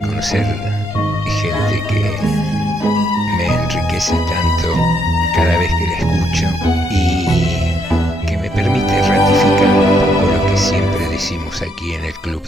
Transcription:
0.00 0.20 D#2 soft
0.00 0.19 G#2 soft
0.00 0.95 F5 soft
0.00 3.51 A#5 soft
0.33 0.52 G#2 medium
0.33 0.80 G#3 soft
0.33 0.80 B3 soft
0.33 0.80 D#4 soft
0.33 0.80 G#4 soft
0.65 0.83 G#2 soft
0.92 1.46 G#1 soft
0.92 1.14 G#2 medium
0.92 2.20 D#5 medium
0.92 2.81 C#6 soft
0.97 1.46 G#2 soft
1.28 1.47 G#2 soft
1.57 1.78 G#2 soft
1.57 2.06 G#3 soft
1.57 2.06 B3 soft
1.57 2.05 D#4 soft
1.57 2.06 G#4 soft
1.90 2.09 G#2 medium
2.19 2.72 D#2 soft
2.19 2.41 G#3 soft
2.19 2.83 G#5 soft
2.52 2.72 G#2 medium
2.83 3.03 G#2 medium
2.83 3.31 G#3 soft
2.83 3.32 B3 soft
2.83 3.32 D#4 soft
2.83 3.32 G#4 soft
2.83 3.16 B5 medium
3.16 3.36 G#2 medium
3.16 3.48 A#5 medium
3.46 3.98 E1 soft
3.46 3.98 E2 soft
3.46 3.68 E2 medium
3.46 5.34 D#5 soft
3.46 4.10 G#5 medium
3.46 5.34 D#6 soft
3.80 3.99 E2 medium
4.10 4.31 E2 soft
4.10 4.58 B3 soft
4.10 4.58 E4 soft
4.10 4.58 G#4 soft
4.10 4.74 B5 medium
4.44 4.62 E2 medium
4.73 5.24 B1 medium
4.73 5.25 B2 medium
4.73 4.94 E3 soft
4.73 6.00 A#5 medium
5.07 5.26 E2 soft
5.36 5.56 E2 medium
5.36 5.85 B3 soft
5.36 5.84 E4 soft
5.36 5.84 G#4 soft
5.70 5.89 E2 soft
6.00 6.51 E1 medium
6.00 6.51 E2 medium
6.00 6.20 E2 medium
6.00 6.64 G#5 medium
6.33 6.52 E2 medium
6.63 6.84 E2 soft
6.63 7.11 B3 soft
6.63 7.11 E4 soft
6.63 7.11 G#4 soft
6.63 7.28 F#5 medium
6.95 7.14 E2 medium
7.27 7.78 B1 medium
7.27 7.77 B2 medium
7.27 7.46 E3 soft
7.27 8.23 E5 medium
7.59 7.78 E2 soft
7.91 8.10 E2 medium
7.91 8.38 B3 soft
7.91 8.38 E4 soft
7.91 8.38 G#4 soft
8.23 8.41 E2 soft
8.53 11.03 G1 soft
8.53 8.73 G2 medium
8.53 11.03 G2 soft
8.53 11.02 G3 soft
8.53 11.02 B3 soft
8.53 10.39 D4 medium
8.53 11.03 B4 medium
8.53 9.76 G5 medium
8.53 12.34 B5 soft
8.86 9.05 G2 soft
9.17 9.36 G2 soft
9.17 11.03 A5 soft
9.17 12.22 D6 soft
9.48 9.67 G2 medium
9.79 9.99 G3 soft
9.79 10.74 E5 medium
10.12 10.31 G2 soft
10.43 10.62 G2 medium
10.43 11.06 E4 soft
10.74 10.93 G2 soft
10.74 11.06 D5 soft
12.22 12.34 D#6 soft

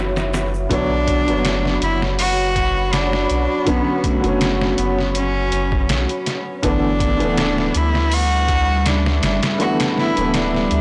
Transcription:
0.00 0.67 F#1 medium
0.00 0.65 E3 medium
0.00 0.66 F#3 medium
0.00 0.67 B3 medium
0.00 0.69 C#4 medium
0.00 0.68 F#4 medium
0.00 0.68 C#5 medium
0.00 0.66 E5 medium
0.00 0.68 B5 medium
0.16 snare loud
0.16 closed hi-hat medium
0.16 shaker soft
0.34 snare medium
0.34 closed hi-hat medium
0.34 shaker medium
0.54 shaker soft
0.69 1.29 B1 loud
0.69 1.22 D3 medium
0.69 1.23 F#3 medium
0.69 1.23 B3 medium
0.69 1.78 D4 loud
0.69 6.59 F#4 medium
0.69 6.59 C#5 medium
0.69 1.24 C#5 loud
0.69 6.59 B5 medium
0.69 kick loud
0.69 closed hi-hat medium
1.08 kick medium
1.08 closed hi-hat medium
1.25 1.79 F#1 loud
1.25 3.61 D3 medium
1.25 3.63 F#3 medium
1.25 closed hi-hat soft
1.30 3.64 B3 medium
1.30 3.65 C#5 medium
1.45 snare loud
1.45 closed hi-hat medium
1.65 snare soft
1.82 3.27 F#1 loud
1.82 2.00 E4 loud
1.82 closed hi-hat medium
2.02 snare soft
2.19 2.95 F#4 loud
2.19 open hi-hat medium
2.56 kick medium
2.56 closed hi-hat medium
2.93 3.70 D4 loud
2.93 snare loud
2.93 closed hi-hat medium
3.13 snare medium
3.30 3.48 B1 medium
3.30 closed hi-hat medium
3.65 4.18 D3 medium
3.65 4.19 F#3 medium
3.65 4.19 B3 medium
3.65 4.07 B3 loud
3.65 4.20 C#4 loud
3.65 kick loud
3.65 closed hi-hat medium
4.04 4.80 A3 medium
4.04 kick medium
4.04 closed hi-hat medium
4.20 4.75 F#1 loud
4.20 6.57 D3 medium
4.20 6.59 F#3 medium
4.20 closed hi-hat soft
4.25 6.60 B3 medium
4.25 6.61 C#4 loud
4.41 snare loud
4.41 closed hi-hat medium
4.61 snare medium
4.78 5.51 F#1 loud
4.78 5.15 B3 medium
4.78 closed hi-hat medium
4.99 snare soft
5.15 5.86 C#4 medium
5.15 closed hi-hat medium
5.52 5.91 F#1 medium
5.52 closed hi-hat medium
5.72 kick loud
5.89 6.07 B1 medium
5.89 snare loud
5.89 closed hi-hat medium
6.09 closed hi-hat soft
6.26 snare soft
6.26 closed hi-hat medium
6.62 7.22 G1 medium
6.62 7.15 D3 loud
6.62 7.16 E3 medium
6.62 10.80 G3 medium
6.62 7.16 A3 medium
6.62 7.79 D4 loud
6.62 10.80 E5 medium
6.62 10.80 B5 medium
6.62 kick loud
6.62 closed hi-hat medium
6.66 7.17 B3 loud
7.00 kick loud
7.00 closed hi-hat medium
7.17 7.71 D1 loud
7.17 9.54 D3 medium
7.17 9.55 E3 medium
7.17 closed hi-hat soft
7.22 9.56 A3 medium
7.22 9.58 B3 medium
7.38 snare loud
7.38 closed hi-hat medium
7.58 snare soft
7.75 9.20 D2 loud
7.75 8.15 E4 loud
7.75 closed hi-hat medium
7.95 snare medium
8.12 8.89 F#4 loud
8.12 open hi-hat medium
8.48 kick loud
8.48 closed hi-hat medium
8.86 9.24 D4 medium
8.86 snare loud
8.86 closed hi-hat medium
9.06 snare medium
9.23 9.40 G1 medium
9.23 9.41 D4 medium
9.23 snare loud
9.23 closed hi-hat medium
9.43 snare loud
9.43 closed hi-hat medium
9.58 10.11 D3 loud
9.58 10.12 E3 medium
9.58 10.12 A3 medium
9.58 10.13 B3 loud
9.58 9.78 F#4 loud
9.58 closed hi-hat medium
9.80 snare loud
9.80 closed hi-hat medium
9.98 10.37 E4 medium
9.98 snare soft
10.14 10.68 D1 medium
10.14 10.80 D3 medium
10.14 10.80 E3 medium
10.14 closed hi-hat medium
10.19 10.80 A3 medium
10.19 10.80 B3 loud
10.34 10.80 D4 medium
10.34 snare loud
10.34 closed hi-hat medium
10.55 snare soft
10.71 10.80 D2 loud
10.71 closed hi-hat medium

